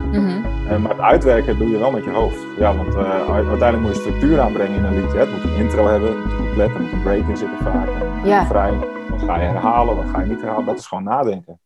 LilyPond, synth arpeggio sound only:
\new Staff \with { instrumentName = "Synth arpeggio sound" } { \time 4/4 \key gis \phrygian \tempo 4 = 111 cis16 cis'16 r16 cis''16 r16 e'16 r16 cis16 cis'16 r16 cis'16 r16 cis'16 r16 gis'16 b16 | gis'16 gis'16 r16 b16 r16 gis,16 gis16 gis'16 gis'16 r16 b16 r16 gis,16 gis16 gis'16 gis'16 | r16 b16 r16 gis,16 gis16 gis'16 gis'16 r16 b16 r16 gis,16 gis16 gis'16 gis'16 r16 b16 | r16 b,16 b16 b'16 b'16 r16 dis'16 r16 b,16 b16 b'16 b'16 r16 dis'16 r16 b,16 |
b16 b'16 b'16 r16 dis'16 r16 b,16 b16 b'16 b'16 b16 cis'16 fis'16 b16 b16 fis'16 | }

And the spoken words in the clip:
Mhm. Eh, maar het uitwerken doe je wel met je hoofd. Ja, want eh, uiteindelijk moet je structuur aanbrengen in een liedje. hè. Het moet een intro hebben, het moet een couplet, er moet een break in zitten vaak. Een, eh, Ja. refrein. Wat ga je herhalen, wat ga je niet herhalen? Dat is gewoon nadenken.